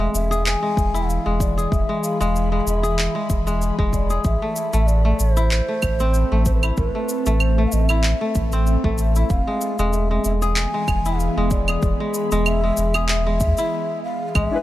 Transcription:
Already playing: ambient pad E3 G#4, kora C4 E4, bansuri E5
0.00 kora G#3
0.14 sub bass E1, bansuri E5, shaker
0.31 kora G#4, shaker
0.46 bansuri G#5, clap, shaker
0.63 kora G#3
0.77 sub bass E1, kick, shaker
0.84 ambient pad B5
0.94 kora E4, shaker
1.09 bansuri F5, shaker
1.26 sub bass E1, kora G#3
1.40 bansuri D5, kick, shaker
1.58 kora G#4, shaker
1.71 sub bass E1, bansuri E5, kick, shaker
1.89 kora G#3
2.03 bansuri F5, shaker
2.21 sub bass E1, kora G#3, shaker
2.36 shaker
2.52 kora G#3
2.60 bansuri F5
2.66 sub bass E1, bansuri E5, shaker
2.83 kora G#4, shaker
2.99 clap, shaker
3.15 kora G#3
3.30 sub bass E1, kick, shaker
3.47 kora G#3, shaker
3.62 shaker
3.79 sub bass E1, kora G#3, kick
3.93 bansuri D5, kick, shaker
4.10 kora G#4, shaker
4.24 sub bass A1, ambient pad A3, bansuri E5, kick, shaker
4.42 kora A3
4.56 shaker
4.73 sub bass A1, kora A3, shaker
4.84 ambient pad A4, bansuri D5
4.88 shaker
5.05 kora A3
5.17 sub bass A1, ambient pad C4, bansuri C5, shaker
5.37 kora E4, shaker
5.51 clap, shaker
5.68 kora A3
5.82 sub bass A1, kick, claves, shaker
6.00 kora C4, shaker
6.14 shaker
6.32 sub bass A1, kora A3
6.46 bansuri C5, kick, shaker
6.54 bansuri B4
6.61 kora E4, bansuri C5, claves, shaker
6.77 sub bass A1, bansuri B4, kick, shaker
6.95 kora A3
7.09 shaker
7.26 sub bass A1, kora A3, shaker
7.40 bansuri C5, claves, shaker
7.58 kora A3
7.66 bansuri F5
7.72 sub bass A1, bansuri D#5, shaker
7.85 bansuri E5, claves, shaker
7.90 kora E4
8.04 clap, shaker
8.21 kora A3
8.35 sub bass A1, kick, shaker
8.52 kora C4, shaker
8.66 shaker
8.84 sub bass A1, kora A3, kick
8.98 bansuri E5, shaker
9.15 kora E4, shaker
9.30 sub bass E1, ambient pad E3, bansuri F5, kick, shaker
9.39 ambient pad B3
9.47 kora G#3
9.61 shaker
9.69 ambient pad G#4
9.79 sub bass E1, kora G#3, shaker
9.93 bansuri E5, shaker
10.11 kora G#3
10.25 sub bass E1, bansuri E5, shaker
10.42 kora G#4, shaker
10.54 bansuri G#5, ambient pad B5, clap, shaker
10.74 kora G#3
10.88 sub bass E1, kick, claves, shaker
11.05 kora E4, shaker
11.19 bansuri F5, shaker
11.37 sub bass E1, kora G#3
11.51 bansuri D5, kick, shaker
11.68 kora G#4, claves, shaker
11.82 sub bass E1, kick, shaker
12.00 kora G#3
12.14 shaker
12.31 sub bass E1, kora G#3, shaker
12.45 bansuri E5, claves, shaker
12.64 kora G#3
12.77 sub bass E1, shaker
12.94 kora G#4, claves, shaker
13.09 bansuri E5, clap, shaker
13.27 kora G#3
13.40 sub bass E2, kick, shaker
13.57 kora E4, shaker
14.04 bansuri F5
14.29 bansuri F5
14.35 sub bass A1, ambient pad A2, kora G#3, bansuri E5, kick, claves, shaker
14.51 synth stab D4 E4 G#4 B4

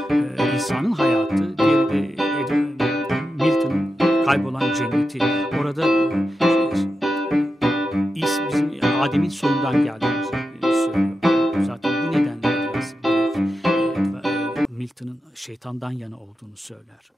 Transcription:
0.09 cello D3
0.38 cello B2, clean electric guitar D4 G4 B4
0.69 cello C3
0.99 clean electric guitar E4 G4 C5
1.30 cello G2
1.59 cello A2, clean electric guitar E4 G4 C5
1.89 cello G2
2.18 clean electric guitar D4 G4 B4
2.50 cello D3
2.80 cello B2, clean electric guitar D4 G4 B4
3.10 cello C3
3.40 clean electric guitar E4 G4 C5
3.70 cello G2
4.00 cello E3, clean electric guitar E4 G4 C5
4.30 cello G2
4.61 clean electric guitar D4 G4 B4
4.92 cello D3
5.20 cello B2, clean electric guitar D4 G4 B4
5.52 cello C3
5.82 clean electric guitar E4 G4 C5
6.11 cello G2
6.41 cello E3, clean electric guitar E4 G4 C5
6.71 cello G2
7.02 clean electric guitar D4 G4 B4
7.31 cello D3
7.62 cello B2, clean electric guitar D4 G4 B4
7.92 cello G2
8.22 clean electric guitar D4 G4 B4
8.52 cello D3
8.82 cello B2, clean electric guitar D4 G4 B4
9.12 cello G2
9.43 clean electric guitar D4 G4 B4
9.73 cello D3
10.02 cello B2, clean electric guitar D4 G4 B4
10.32 cello C3
10.63 clean electric guitar E4 G4 C5
10.93 cello G2
11.23 cello E3, clean electric guitar E4 G4 C5
11.53 cello G2
11.84 clean electric guitar D4 G4 B4
12.13 cello D3
12.44 cello B2, clean electric guitar D4 G4 B4
12.74 cello C3
13.04 clean electric guitar E4 G4 C5
13.34 cello G2
13.64 cello E3, clean electric guitar E4 G4 C5
13.95 cello G2
14.24 clean electric guitar D4 G4 B4
14.56 cello D3

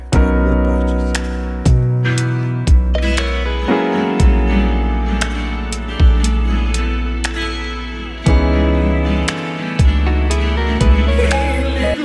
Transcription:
Already playing: grand piano A#4
0.12 808-style bass B1, grand piano F#3 B3 C#4 D#4 A#4, kick, closed hi-hat
1.15 finger snap, closed hi-hat
1.66 808-style bass B2, kick, closed hi-hat
2.18 closed hi-hat
2.67 808-style bass B1, kick, closed hi-hat
2.95 clean electric guitar B4 D#5
3.17 clean electric guitar A#4 C#5, finger snap, closed hi-hat
3.46 clean electric guitar G#4 B4
3.68 grand piano F#3 A#3 C#4 E4 G#4
4.20 808-style bass A#1, kick, closed hi-hat
5.21 finger snap, closed hi-hat
5.72 closed hi-hat
6.00 808-style bass A#1, kick
6.24 closed hi-hat
6.74 closed hi-hat
7.24 finger snap, closed hi-hat
8.26 808-style bass C#2, grand piano E3 B3 C#4 D#4 G#4, kick, closed hi-hat
9.28 finger snap, closed hi-hat
9.79 808-style bass C#2, kick, closed hi-hat
10.07 clean electric guitar D#4 F#4
10.30 clean electric guitar E4 G#4, closed hi-hat
10.57 clean electric guitar F#4 A#4
10.81 808-style bass C#2, clean electric guitar G#4 B4, kick, closed hi-hat
11.08 clean electric guitar A#4 C#5
11.31 grand piano G#5, finger snap, closed hi-hat
11.83 grand piano D#5

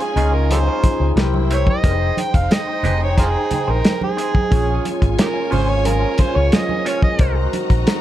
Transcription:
Already playing: string section C#4 F4 G#5, tine electric piano D#4 F4 G#4
0.00 harmonica G#4, muted clean electric guitar stroke, closed hi-hat
0.16 fingered electric bass C#2, clean electric guitar G#3 C#4 F4 C5, tine electric piano D#4 F4 G#4 D#5, closed hi-hat, low conga
0.34 harmonica A#4, muted clean electric guitar stroke
0.50 tine electric piano D#4 F4 G#4 C5, harmonica G4 A4 C5, muted clean electric guitar stroke, closed hi-hat, muted conga
0.67 clean electric guitar G#3 C#4 F4 C5
0.83 muted clean electric guitar stroke, kick, closed hi-hat, muted conga
1.00 fingered electric bass C#2, muted clean electric guitar stroke
1.16 fingered electric bass C2, tine electric piano E4 G4 A#4 B4, string section E4 C5 G5, snare, closed hi-hat, high conga
1.25 tine electric piano C5
1.34 muted clean electric guitar stroke, high conga
1.51 clean electric guitar A#3 E4 G4 C5, harmonica C#5, closed hi-hat
1.67 harmonica D#5, muted clean electric guitar stroke, kick, high conga
1.83 fingered electric bass F1, clean electric guitar B3 D4 G4 B4, tine electric piano D#4 G#4 A#4 G5, string section D#4 C5 G5, kick, closed hi-hat
1.91 tine electric piano C5
1.97 clean electric guitar C4 D#4 G#4 C5
2.17 harmonica G5, closed hi-hat, muted conga
2.34 fingered electric bass F1, harmonica F5, muted clean electric guitar stroke, kick, closed hi-hat
2.51 harmonica D#5, snare, closed hi-hat, high conga
2.67 muted clean electric guitar stroke
2.83 fingered electric bass F1, clean electric guitar C4 D#4 G#4 C5, tine electric piano D#4 G4 G#4 C5, closed hi-hat, low conga
3.01 harmonica C#5, muted clean electric guitar stroke
3.17 tine electric piano D#4 G#4 C5 G5, harmonica D#4 F4 G#4, muted clean electric guitar stroke, kick, closed hi-hat, muted conga
3.34 muted clean electric guitar stroke
3.51 muted fingered electric bass stroke, closed hi-hat, muted conga, low conga
3.68 fingered electric bass A#1, clean electric guitar C4 D#4 G#4 C5, harmonica A#4
3.85 snare, closed hi-hat, high conga
4.01 harmonica G#4, muted clean electric guitar stroke, high conga
4.17 clean electric guitar C4 D#4 G#4 C5, closed hi-hat
4.34 muted clean electric guitar stroke, kick, high conga
4.50 fingered electric bass A#1, french horn section C#3 G#3 A#3 F4, clean electric guitar C#4 F4 G#4 C#5, tine electric piano C#4 F4 G#4 C#5, string section F4 C#5 G#5, kick, closed hi-hat
4.85 closed hi-hat, muted conga
5.01 fingered electric bass G#1, muted clean electric guitar stroke, kick, closed hi-hat
5.19 harmonica D#4 G4 A#4, snare, closed hi-hat, high conga
5.34 muted clean electric guitar stroke
5.51 fingered electric bass G#1, clean electric guitar C#4 F4 G#4 C#5, tine electric piano C#4 F4 G#4 C5, harmonica C5, open hi-hat, low conga
5.68 harmonica C#5, muted clean electric guitar stroke
5.85 tine electric piano C#4 F4 G#4 A#4, harmonica A#4, muted clean electric guitar stroke, closed hi-hat, muted conga
6.02 muted clean electric guitar stroke
6.18 harmonica C5, muted fingered electric bass stroke, kick, closed hi-hat, muted conga
6.35 fingered electric bass C#2, clean electric guitar C#4 F4 G#4 C#5, harmonica C#5
6.52 harmonica D#5, snare, closed hi-hat, high conga
6.68 muted clean electric guitar stroke, high conga
6.85 clean electric guitar C#4 F4 G#4 C#5, harmonica C#5, snare, closed hi-hat
7.02 harmonica D#5, muted clean electric guitar stroke, kick, high conga
7.18 fingered electric bass C2, french horn section D#3 C4 F#4, clean electric guitar G#3 D#4 F#4 C5, tine electric piano D#4 F#4 A#4 C5, string section F#4 D#5 A#5, kick, closed hi-hat
7.53 closed hi-hat, muted conga
7.70 fingered electric bass A#1, muted clean electric guitar stroke, kick, closed hi-hat
7.87 snare, closed hi-hat, high conga

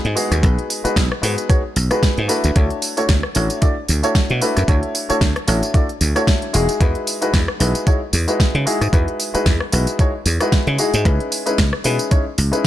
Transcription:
Already playing: grand piano G#3 B3 D#4 F#4 B4
0.05 slap bass G#2, closed hi-hat
0.15 grand piano G#3 B3 D#4 F#4 G#4, open hi-hat, tambourine
0.32 slap bass D#2, cross-stick, closed hi-hat, tambourine
0.43 slap bass B1, grand piano G#3 B3 D#4 F#4 B4, kick, closed hi-hat, tambourine
0.59 closed hi-hat
0.70 open hi-hat, tambourine
0.84 grand piano G#3 B3 D#4 F#4 B4, muted slap bass stroke, closed hi-hat, tambourine
0.96 slap bass B1, kick, snare, closed hi-hat, tambourine
1.12 cross-stick
1.22 slap bass G#2, grand piano G#3 B3 D#4 F#4 B4, open hi-hat, tambourine
1.38 closed hi-hat, tambourine
1.49 grand piano G#3 B3 D#4 F#4 C#5, kick, closed hi-hat, tambourine
1.76 slap bass B1, open hi-hat, tambourine
1.91 grand piano G#3 B3 D#4 F#4 B4, cross-stick, closed hi-hat, tambourine
2.03 kick, snare, closed hi-hat, tambourine
2.17 slap bass G#2, closed hi-hat
2.28 grand piano A3 D4 E4 F#4 B4, open hi-hat, tambourine
2.44 slap bass D2, closed hi-hat, tambourine
2.55 slap bass D2, grand piano A3 D4 E4 F#4 C#5, kick, closed hi-hat, tambourine
2.70 closed hi-hat
2.82 open hi-hat, tambourine
2.97 grand piano A3 D4 E4 F#4 C#5, closed hi-hat, tambourine
3.09 slap bass D2, kick, snare, closed hi-hat, tambourine
3.23 cross-stick
3.35 slap bass A1, grand piano A3 D4 E4 F#4 C#5, open hi-hat, tambourine
3.50 closed hi-hat, tambourine
3.61 grand piano A3 D4 E4 F#4 D5, kick, closed hi-hat, tambourine
3.89 slap bass D2, open hi-hat, tambourine
4.03 grand piano A3 D4 E4 F#4 C#5, closed hi-hat, tambourine
4.15 kick, snare, closed hi-hat, tambourine
4.30 slap bass B2, closed hi-hat
4.41 grand piano A3 D4 E4 F#4 B4, open hi-hat, tambourine
4.57 slap bass F#2, cross-stick, closed hi-hat, tambourine
4.68 slap bass D2, grand piano A3 D4 E4 F#4 C#5, kick, closed hi-hat, tambourine
4.83 closed hi-hat
4.95 open hi-hat, tambourine
5.09 grand piano A3 D4 E4 F#4 C#5, muted slap bass stroke, closed hi-hat, tambourine
5.21 slap bass D2, kick, snare, closed hi-hat, tambourine
5.36 cross-stick, closed hi-hat
5.47 slap bass A1, grand piano A3 D4 E4 F#4 C#5, open hi-hat, tambourine
5.63 closed hi-hat, tambourine
5.74 grand piano A3 D4 E4 F#4 D5, kick, closed hi-hat, tambourine
5.89 closed hi-hat
6.01 slap bass D2, open hi-hat, tambourine
6.15 grand piano A3 D4 E4 F#4 C#5, cross-stick, closed hi-hat, tambourine
6.27 kick, snare, closed hi-hat, tambourine
6.42 closed hi-hat
6.53 slap bass E1, grand piano G#3 D#4 E4 F#4 G#4, open hi-hat, tambourine
6.69 closed hi-hat, tambourine
6.80 slap bass E2, grand piano G#3 D#4 E4 F#4 B4, kick, closed hi-hat, tambourine
6.95 closed hi-hat
7.07 open hi-hat, tambourine
7.21 grand piano G#3 D#4 E4 F#4 B4, closed hi-hat, tambourine
7.34 slap bass E2, kick, snare, closed hi-hat, tambourine
7.48 cross-stick
7.60 slap bass B1, grand piano G#3 D#4 E4 F#4 B4, open hi-hat, tambourine
7.75 closed hi-hat, tambourine
7.87 grand piano G#3 D#4 E4 F#4 C#5, kick, closed hi-hat, tambourine
8.13 slap bass E2, open hi-hat, tambourine
8.28 grand piano G#3 D#4 E4 F#4 B4, closed hi-hat, tambourine
8.40 kick, snare, closed hi-hat, tambourine
8.55 slap bass C#3, closed hi-hat
8.66 grand piano G#3 D#4 E4 F#4 G#4, open hi-hat, tambourine
8.81 slap bass G#2, cross-stick, closed hi-hat, tambourine
8.92 slap bass E2, grand piano G#3 D#4 E4 F#4 B4, kick, closed hi-hat, tambourine
9.08 closed hi-hat
9.20 open hi-hat, tambourine
9.34 grand piano G#3 D#4 E4 F#4 B4, muted slap bass stroke, closed hi-hat, tambourine
9.46 slap bass E2, kick, snare, closed hi-hat, tambourine
9.60 cross-stick
9.72 slap bass B1, grand piano G#3 D#4 E4 F#4 B4, open hi-hat, tambourine
9.87 closed hi-hat, tambourine
9.99 grand piano G#3 D#4 E4 F#4 C#5, kick, closed hi-hat, tambourine
10.26 slap bass E2, open hi-hat, tambourine
10.40 grand piano G#3 D#4 E4 F#4 B4, cross-stick, closed hi-hat, tambourine
10.52 kick, snare, closed hi-hat, tambourine
10.67 slap bass C#3, closed hi-hat
10.78 grand piano G#3 D#4 E4 F#4 G#4, open hi-hat, tambourine
10.94 slap bass G#2, closed hi-hat, tambourine
11.05 slap bass C#2, grand piano G#3 C#4 D#4 E4 B4, kick, closed hi-hat, tambourine
11.20 closed hi-hat
11.32 open hi-hat, tambourine
11.46 grand piano G#3 C#4 D#4 E4 B4, closed hi-hat, tambourine
11.58 slap bass C#2, kick, snare, closed hi-hat, tambourine
11.73 cross-stick
11.84 slap bass B2, grand piano G#3 C#4 D#4 E4 B4, open hi-hat, tambourine
11.99 closed hi-hat, tambourine
12.11 grand piano G#3 C#4 D#4 E4 C#5, kick, closed hi-hat, tambourine
12.38 slap bass C#2, open hi-hat, tambourine
12.52 grand piano G#3 C#4 D#4 E4 B4, closed hi-hat, tambourine

